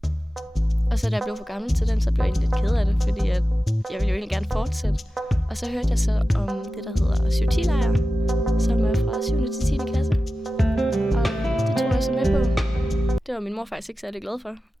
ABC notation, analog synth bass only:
X:1
M:4/4
L:1/16
Q:"Swing 16ths" 1/4=91
K:Am
V:1 name="Analog synth bass" clef=bass
z3 A,,,3 A,, z3 A,,,4 A,,,2- | A,,,3 A,,,3 A,, z A,,, z2 E,,, z G,,, z2 | z3 A,,,3 A,, z3 A,,,4 A,,,2- | A,,,3 A,,,3 A,, z A,,, z G,,, z4 z |
z3 A,,,3 A,, z3 A,,,4 A,,,2 |]